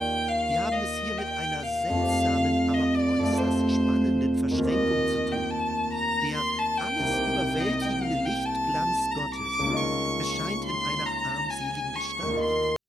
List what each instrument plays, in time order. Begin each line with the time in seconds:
Already playing: harp D#2 A#3 F4 G4 D5 D#5, violin G5
0.29 violin F5
0.73 violin D#5
1.18 violin G5
1.63 violin F5
1.89 harp F2 A3
1.97 harp F4 G4
2.04 harp C5
2.74 violin D#5
2.95 violin D5
3.19 harp F2 A3
3.27 harp F4 G4
3.34 harp C5
3.38 violin C5
4.51 harp D#2 A#3
4.58 harp F4
4.62 harp G4 C5
4.69 violin D#5
5.32 violin G5
5.51 violin A5
5.93 violin A#5
6.35 violin C6
6.58 violin A5
6.78 violin G5
6.99 harp C2 A#3
7.06 harp D#4 G4
7.13 harp C5
7.61 violin D#5
7.82 violin G5
8.02 violin F5
8.25 violin G5
8.46 violin A5
9.11 violin A#5
9.32 violin D6
9.59 harp C#2 A#3
9.66 harp D#4 F4
9.73 harp D#5, violin C#6
10.65 violin C6
11.06 violin A#5
11.50 violin G#5
11.96 violin C#6
12.22 harp D#2 A#3
12.30 harp D#4 F4
12.36 harp D#5
12.41 violin C6